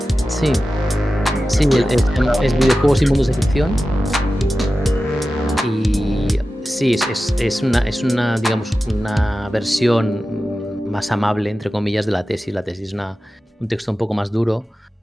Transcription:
Already playing: G3 A#3 D#4 F4 A#4
0.01 open hi-hat
0.10 kick, closed hi-hat
0.19 A#1, closed hi-hat
0.46 closed hi-hat
0.54 G#1 G#3 C4 C5, kick, closed hi-hat
0.90 closed hi-hat
1.26 clap, closed hi-hat
1.36 open hi-hat
1.53 kick, closed hi-hat
1.62 G#1, closed hi-hat
1.71 snare
1.89 open hi-hat
1.98 kick, closed hi-hat
2.16 D#1, kick
2.34 closed hi-hat
2.61 snare, closed hi-hat
2.70 G#1, clap, closed hi-hat
2.88 open hi-hat
2.97 kick, closed hi-hat
3.06 closed hi-hat
3.15 kick, open hi-hat
3.24 G#1
3.33 closed hi-hat
3.42 G1 G3 A#3 D4 A#4, kick, closed hi-hat, impact
3.78 closed hi-hat
4.05 closed hi-hat
4.08 closed hi-hat
4.10 closed hi-hat
4.12 clap, closed hi-hat
4.14 closed hi-hat
4.41 G4, kick
4.50 G1, closed hi-hat
4.60 snare
4.86 A#4, kick, closed hi-hat
4.95 A#4
5.04 D2
5.22 closed hi-hat
5.49 closed hi-hat
5.58 clap, closed hi-hat
5.85 kick
5.94 F1, closed hi-hat
6.30 G#3 C4 F4 C5, kick, closed hi-hat
6.66 closed hi-hat
6.93 closed hi-hat
7.02 clap, closed hi-hat
7.29 kick
7.38 closed hi-hat
7.73 kick, closed hi-hat
8.10 closed hi-hat
8.37 closed hi-hat
8.45 clap, closed hi-hat
8.72 kick
8.81 closed hi-hat
8.90 kick
9.08 closed hi-hat
9.17 A#3 D4 G4 D5, kick, floor tom

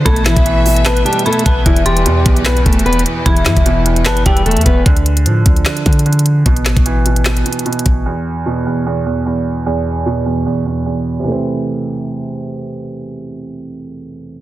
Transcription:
0.05 A1 B2 A3 A4 B4 E5 B5, kick, closed hi-hat
0.16 closed hi-hat
0.25 E3 E4, snare, clap, closed hi-hat
0.36 A1, kick, closed hi-hat
0.46 E3, closed hi-hat
0.66 B2, open hi-hat
0.76 closed hi-hat
0.85 B3 B4 A5, snare, clap, closed hi-hat
0.97 closed hi-hat
1.05 B2 G3 G4 A5, closed hi-hat
1.13 closed hi-hat
1.19 closed hi-hat
1.26 B2 A3 A4 B5, closed hi-hat
1.33 closed hi-hat
1.39 closed hi-hat
1.46 A1 B3 B4 A5, kick, closed hi-hat
1.66 E1 E2 E3 E4 G4, kick, closed hi-hat
1.76 closed hi-hat
1.86 G3 G4 C6, closed hi-hat
1.97 closed hi-hat
2.06 E2 B2, closed hi-hat
2.26 B1 E2, kick, closed hi-hat
2.37 closed hi-hat
2.45 E2 B3 B4, snare, clap, closed hi-hat
2.57 closed hi-hat
2.65 E1 E2 A3 A4, kick, closed hi-hat
2.73 closed hi-hat
2.79 closed hi-hat
2.86 E2 B3 B4, closed hi-hat
2.93 closed hi-hat
2.99 closed hi-hat
3.06 closed hi-hat
3.26 E1 E2 E3 E4 B5, kick, closed hi-hat
3.37 closed hi-hat
3.45 G2 E3 E4, snare, clap, closed hi-hat
3.57 E1, kick, closed hi-hat
3.66 B2, closed hi-hat
3.86 E2, closed hi-hat
3.96 closed hi-hat
4.05 G1 E2 B3 B4 A5, snare, clap, closed hi-hat
4.17 closed hi-hat
4.26 E1 E2 G3 G4 G5, kick, closed hi-hat
4.37 closed hi-hat
4.46 E2 A3 A4, closed hi-hat
4.51 closed hi-hat
4.57 E2, closed hi-hat
4.61 closed hi-hat
4.66 E1 B3 B4, kick, closed hi-hat
4.86 D2 D3, kick, closed hi-hat
4.97 closed hi-hat
5.06 closed hi-hat
5.17 closed hi-hat
5.26 A2 F3, closed hi-hat
5.46 D2 D3, kick, closed hi-hat
5.56 closed hi-hat
5.65 D3, snare, clap, closed hi-hat
5.77 closed hi-hat
5.86 D3, kick, closed hi-hat
5.93 closed hi-hat
5.99 closed hi-hat
6.06 D3, closed hi-hat
6.13 closed hi-hat
6.19 closed hi-hat
6.26 closed hi-hat
6.46 A1 B2, kick, closed hi-hat
6.56 closed hi-hat
6.65 snare, clap, closed hi-hat
6.77 A1, kick, closed hi-hat
6.86 E3, closed hi-hat
7.06 B2, closed hi-hat
7.16 closed hi-hat
7.25 B2, snare, clap, closed hi-hat
7.37 closed hi-hat
7.46 B2, closed hi-hat
7.53 closed hi-hat
7.59 closed hi-hat
7.66 B2, closed hi-hat
7.73 closed hi-hat
7.79 closed hi-hat
7.86 A1, kick, closed hi-hat
8.06 E2
8.46 B2
8.66 E2
8.86 E2
9.06 E2
9.26 E2
9.66 E2
10.06 B2
10.26 E2
10.46 E2
10.66 E2
10.86 E2
11.20 C3
11.24 E3
11.28 A3 C4

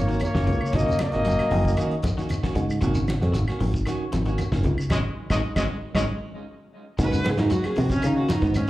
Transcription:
Already playing: G#1 A#3 C#5
0.08 D#3 A#3 C#4 F#4, closed hi-hat, shekere
0.20 closed hi-hat, high conga, claves
0.24 A#3 C#5, shekere
0.34 F#1 D#3 A#3 C#4 F#4, kick, snare
0.40 shekere
0.47 C#2 C#3, kick, closed hi-hat, high conga
0.52 shekere
0.61 muted fingered electric bass stroke, claves
0.66 shekere
0.72 G#1 C3 D#3 C#4 F#4 D#5, muted clean electric guitar stroke, kick, snare, closed hi-hat, low conga
0.76 A#3, shekere
0.87 C#3, closed hi-hat
0.91 shekere
0.99 A#3 D#5, muted fingered electric bass stroke, snare, closed hi-hat, high conga, claves
1.12 G#1 A#3 C#4 F#4, snare, closed hi-hat, high conga
1.25 F#1 F#3, closed hi-hat
1.29 shekere
1.38 A#3 C#4 F#4, muted fingered electric bass stroke, snare, closed hi-hat, claves
1.51 F#1 F3, open hi-hat, high conga, low conga
1.55 shekere
1.65 kick, low conga, shekere
1.77 D#3 A#3 C#4 F#4, closed hi-hat, claves, shekere
1.91 closed hi-hat
2.02 F3, kick, closed hi-hat, high conga, shekere
2.17 D#3 A#3 C#4 F#4, snare, shekere
2.29 closed hi-hat, high conga, claves, shekere
2.43 D#3 A#3 C#4 F#4, kick, snare, shekere
2.55 G#2 C#3, kick, closed hi-hat, high conga, shekere
2.70 claves, shekere
2.81 G#1 C3 D#3 A#3 C#4 F#4, kick, closed hi-hat, low conga, shekere
2.95 C#3, closed hi-hat, shekere
3.07 snare, closed hi-hat, high conga, claves
3.21 F2 A#3 C#4 F#4, snare, closed hi-hat, high conga
3.34 G#1, muted clean electric guitar stroke, closed hi-hat, high conga, shekere
3.48 A#3 C#4 F#4, muted fingered electric bass stroke, snare, claves
3.60 G#1 F3, open hi-hat, high conga, low conga, shekere
3.74 kick, closed hi-hat, shekere
3.86 D#3 C#4 F#4, muted clean electric guitar stroke, snare, closed hi-hat, claves, shekere
4.12 G#1 F3, snare, closed hi-hat, high conga, shekere
4.25 D#3 A#3 C#4 F#4, closed hi-hat, shekere
4.38 closed hi-hat, high conga, claves, shekere
4.52 F#1 D#3 A#3 C#4, kick, snare, shekere
4.63 C#2 C#3, kick, closed hi-hat, high conga, shekere
4.78 claves, shekere
4.90 G#1 D#3 F#3 G#3 C#4 D#4 D#5, kick, snare, high conga, claves, shekere
5.30 G#1 D#3 F#3 G#3 C#4 D#4 D#5, kick, snare, high conga, claves, shekere
5.56 G#1 D#3 F#3 G#3 C#4 D#4 D#5, kick, snare, high conga, claves, shekere
5.94 G#1 D#3 F#3 G#3 C#4 D#4 D#5, kick, snare, high conga, claves, shekere
6.98 G#2 C3 D#3 A#3 C#4 F#4, kick, closed hi-hat, low conga, shekere
7.04 B4
7.12 C#3, closed hi-hat, shekere
7.24 snare, closed hi-hat, high conga, claves
7.29 G#4
7.37 G#2 A#3 C#4 D#4 F#4, snare, closed hi-hat, high conga
7.50 F#3 F#4, closed hi-hat, shekere
7.63 A#3 C#4 F#4 G#4, muted fingered electric bass stroke, snare, closed hi-hat, claves
7.76 C3 F3, open hi-hat, high conga, low conga, shekere
7.80 F#4
7.89 C#4, kick, snare, closed hi-hat, low conga, shekere
8.02 C#3 D#3 D#4, closed hi-hat, claves, shekere
8.16 A#3 C#4 F#4
8.29 F3 D#4, snare, closed hi-hat, high conga, shekere
8.42 G#2 D#3 B3, kick, closed hi-hat, shekere
8.54 C#4, closed hi-hat, high conga, claves, shekere

